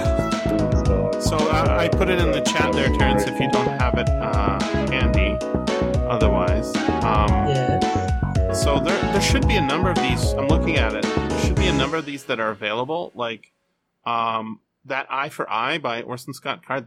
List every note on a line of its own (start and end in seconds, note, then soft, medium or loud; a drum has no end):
0.00 0.27 A3 medium
0.00 0.27 C#4 medium
0.00 0.27 E4 medium
0.00 0.27 F#4 medium
0.00 0.27 C#5 medium
0.05 0.61 E5 loud
0.05 kick medium
0.05 closed hi-hat medium
0.18 0.28 A1 loud
0.31 snare loud
0.31 closed hi-hat loud
0.45 0.55 A1 medium
0.58 0.68 G#1 loud
0.58 1.01 G#3 medium
0.58 1.01 B3 medium
0.58 1.02 D#4 medium
0.58 1.02 F#4 medium
0.58 1.02 B4 medium
0.58 1.41 D#5 loud
0.58 closed hi-hat medium
0.72 0.82 A1 medium
0.72 kick loud
0.85 1.05 G#1 loud
0.85 kick loud
0.85 closed hi-hat medium
1.12 1.26 G#3 medium
1.12 1.26 B3 medium
1.12 1.27 D#4 medium
1.12 1.27 F#4 medium
1.12 1.27 B4 medium
1.12 closed hi-hat medium
1.25 1.35 G#1 loud
1.39 1.67 G#3 medium
1.39 1.67 B3 medium
1.39 1.67 D#4 medium
1.39 1.67 F#4 medium
1.39 1.67 B4 medium
1.39 1.68 C#5 loud
1.39 snare loud
1.39 closed hi-hat loud
1.52 1.62 G#1 loud
1.66 1.85 G#2 loud
1.66 2.48 D#5 loud
1.66 kick medium
1.66 closed hi-hat medium
1.92 2.12 D#2 loud
1.92 2.00 G#3 medium
1.92 2.00 B3 medium
1.92 2.00 D#4 medium
1.92 2.00 F#4 medium
1.92 2.00 B4 medium
1.92 kick loud
1.92 closed hi-hat medium
2.06 2.41 G#3 medium
2.06 2.41 B3 medium
2.06 2.41 D#4 medium
2.06 2.41 F#4 medium
2.06 2.41 B4 medium
2.19 kick medium
2.19 closed hi-hat medium
2.33 closed hi-hat medium
2.45 3.02 B5 loud
2.45 snare loud
2.45 closed hi-hat loud
2.59 2.69 E2 medium
2.73 2.83 D#2 loud
2.73 2.87 G#3 medium
2.73 2.87 B3 medium
2.73 2.87 D#4 medium
2.73 2.87 F#4 medium
2.73 2.87 B4 medium
2.73 open hi-hat medium
2.86 2.96 D2 medium
2.86 kick loud
2.99 3.19 C#2 loud
2.99 3.56 G#3 medium
2.99 3.56 C#4 medium
2.99 3.56 D#4 medium
2.99 3.56 E4 medium
2.99 3.56 B4 medium
2.99 3.82 G#5 loud
2.99 kick loud
2.99 closed hi-hat medium
3.27 closed hi-hat medium
3.40 3.49 C#3 medium
3.53 3.65 G#3 medium
3.53 3.65 E4 medium
3.53 3.65 G#4 loud
3.53 muted slap bass stroke soft
3.53 snare loud
3.53 closed hi-hat loud
3.66 3.76 C#3 loud
3.80 4.80 E5 loud
3.80 kick loud
3.80 closed hi-hat medium
3.93 4.03 C#2 loud
4.07 4.26 C#3 loud
4.07 kick loud
4.07 closed hi-hat loud
4.20 4.55 G#3 medium
4.20 4.56 B3 medium
4.20 4.56 C#4 medium
4.20 4.56 E4 medium
4.20 4.56 B4 medium
4.33 kick loud
4.33 closed hi-hat medium
4.47 4.57 C#2 medium
4.60 4.83 G#3 loud
4.60 4.83 E4 loud
4.60 4.83 G#4 loud
4.60 snare loud
4.60 closed hi-hat loud
4.74 4.83 C#2 medium
4.80 4.89 D5 medium
4.87 4.97 C#2 loud
4.87 5.14 G#3 medium
4.87 5.14 C#4 medium
4.87 5.14 D#4 medium
4.87 5.14 E4 medium
4.87 5.14 B4 medium
4.87 5.70 D#5 loud
4.87 closed hi-hat medium
5.01 5.10 C2 loud
5.01 kick loud
5.14 5.33 B1 loud
5.14 kick loud
5.14 closed hi-hat medium
5.41 5.55 A3 medium
5.41 5.55 C#4 medium
5.41 5.55 D#4 medium
5.41 5.55 F#4 medium
5.41 5.55 B4 medium
5.41 closed hi-hat medium
5.54 5.64 B1 loud
5.67 5.96 A3 medium
5.67 5.96 C#4 medium
5.67 5.79 D#4 medium
5.67 5.96 D#4 medium
5.67 5.79 F#4 medium
5.67 5.96 F#4 medium
5.67 5.79 A4 loud
5.67 5.96 B4 medium
5.67 5.97 C#5 loud
5.67 snare loud
5.67 closed hi-hat loud
5.81 5.91 B1 loud
5.94 6.14 B2 loud
5.94 6.77 D#5 loud
5.94 kick loud
5.94 closed hi-hat medium
6.21 6.41 B1 loud
6.21 6.28 A3 medium
6.21 6.28 C#4 medium
6.21 6.28 D#4 medium
6.21 6.28 F#4 medium
6.21 6.29 B4 medium
6.21 kick loud
6.21 closed hi-hat loud
6.34 6.70 A3 medium
6.34 6.70 C#4 medium
6.34 6.70 D#4 medium
6.34 6.70 F#4 medium
6.34 6.70 B4 medium
6.48 kick loud
6.48 closed hi-hat medium
6.74 6.97 C#4 loud
6.74 6.97 D#4 loud
6.74 6.97 F#4 loud
6.74 7.28 G#5 loud
6.74 snare loud
6.74 closed hi-hat loud
6.88 6.98 D#2 loud
7.01 7.11 G#1 loud
7.01 7.15 A3 medium
7.01 7.16 C#4 medium
7.01 7.16 D#4 medium
7.01 7.16 F#4 medium
7.01 7.16 B4 loud
7.01 closed hi-hat medium
7.15 7.25 G1 loud
7.15 kick loud
7.28 7.48 F#1 loud
7.28 7.85 A3 medium
7.28 7.85 C#4 medium
7.28 7.85 E4 medium
7.28 7.85 F#4 medium
7.28 7.85 C#5 medium
7.28 8.37 F#5 loud
7.28 kick loud
7.28 closed hi-hat loud
7.55 closed hi-hat medium
7.68 7.78 F#2 loud
7.82 7.93 E4 medium
7.82 7.93 F#4 medium
7.82 7.93 A4 loud
7.82 muted slap bass stroke medium
7.82 snare loud
7.82 closed hi-hat loud
7.95 8.05 F#2 loud
8.08 kick medium
8.08 closed hi-hat medium
8.22 8.32 F#1 medium
8.35 8.55 F#2 loud
8.35 8.91 E5 medium
8.35 kick loud
8.35 closed hi-hat loud
8.49 8.84 A3 medium
8.49 8.84 C#4 medium
8.49 8.84 E4 medium
8.49 8.84 F#4 medium
8.49 8.84 C#5 medium
8.62 kick medium
8.62 closed hi-hat medium
8.75 8.85 A1 loud
8.88 9.12 F#4 loud
8.88 9.12 A4 loud
8.88 9.12 C#5 loud
8.88 9.43 G#5 loud
8.88 snare loud
8.88 closed hi-hat loud
9.02 9.12 A1 medium
9.15 9.25 G#1 loud
9.15 9.59 G#3 medium
9.15 9.59 B3 medium
9.15 9.59 D#4 medium
9.15 9.59 F#4 medium
9.15 9.59 B4 medium
9.15 closed hi-hat medium
9.29 9.39 A1 medium
9.29 kick loud
9.42 9.62 G#1 loud
9.42 9.98 G#5 loud
9.42 kick loud
9.42 closed hi-hat medium
9.69 9.83 G#3 medium
9.69 9.83 B3 medium
9.69 9.84 D#4 medium
9.69 9.84 F#4 medium
9.69 9.84 B4 medium
9.69 closed hi-hat medium
9.82 9.92 G#1 loud
9.96 10.24 G#3 medium
9.96 10.24 B3 medium
9.96 10.24 D#4 medium
9.96 10.07 F#4 medium
9.96 10.25 F#4 medium
9.96 10.07 G#4 medium
9.96 10.07 B4 loud
9.96 10.25 B4 medium
9.96 10.18 F#5 loud
9.96 snare loud
9.96 closed hi-hat loud
10.09 10.19 G#1 loud
10.16 10.25 D#5 medium
10.23 10.42 G#2 loud
10.23 11.04 C#5 medium
10.23 kick medium
10.23 closed hi-hat medium
10.49 10.69 B1 loud
10.49 10.56 A3 medium
10.49 10.57 C#4 medium
10.49 10.57 D#4 medium
10.49 10.57 G#4 medium
10.49 10.57 B4 medium
10.49 kick loud
10.49 closed hi-hat loud
10.63 10.98 A3 medium
10.63 10.98 C#4 medium
10.63 10.98 D#4 medium
10.63 10.98 G#4 medium
10.63 10.99 B4 medium
10.76 kick medium
10.76 closed hi-hat medium
10.90 closed hi-hat medium
11.03 11.26 D#4 loud
11.03 11.26 F#4 medium
11.03 11.26 A4 loud
11.03 snare loud
11.03 closed hi-hat loud
11.17 11.26 C#2 medium
11.30 11.40 D#2 loud
11.30 11.44 A3 loud
11.30 11.44 C#4 medium
11.30 11.44 D#4 loud
11.30 11.44 G#4 loud
11.30 11.44 B4 loud
11.30 open hi-hat medium
11.43 11.53 D2 loud
11.43 kick loud
11.57 11.82 C#2 loud
11.57 11.82 E3 medium
11.57 11.82 C#4 medium
11.57 11.82 D#4 medium
11.57 11.82 G#4 loud
11.57 11.82 B4 loud
11.57 kick loud
11.57 crash medium